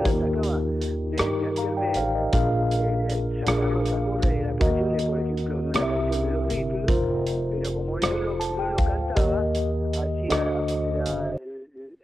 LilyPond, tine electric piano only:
<<
  \new Staff \with { instrumentName = "Tine electric piano" } { \time 6/8 \key ees \lydian \tempo 4. = 53 << { f'16 r4. r16 <f'' bes''>16 <d'' g''>16 <c'' f''>16 <bes' ees''>16~ | <bes' ees''>16 r2 r8. | r2. | r2 a''16 g''16 f''8 |
r2. | } \\ { <ees' g' bes'>4 r8 <ees' g' bes'>4 r8 | <d' f' aes' bes' f''>4 r8 <d' f' aes' bes' f''>4 r8 | <ges' bes' ees''>4 r8 <c' e' g' bes' d'' e''>4 r8 | <f' bes' c''>4 r8 <f' a' c''>4 r8 |
<g' bes' ees''>4 r8 <d' fis' a' c'' ees''>4 r8 | } >> }
  \new Staff \with { instrumentName = "Tine electric piano" } { \clef bass \time 6/8 \key ees \lydian ees4. r4. | bes,4. bes,4. | ees4. c4. | r2. |
ees4. d4. | }
>>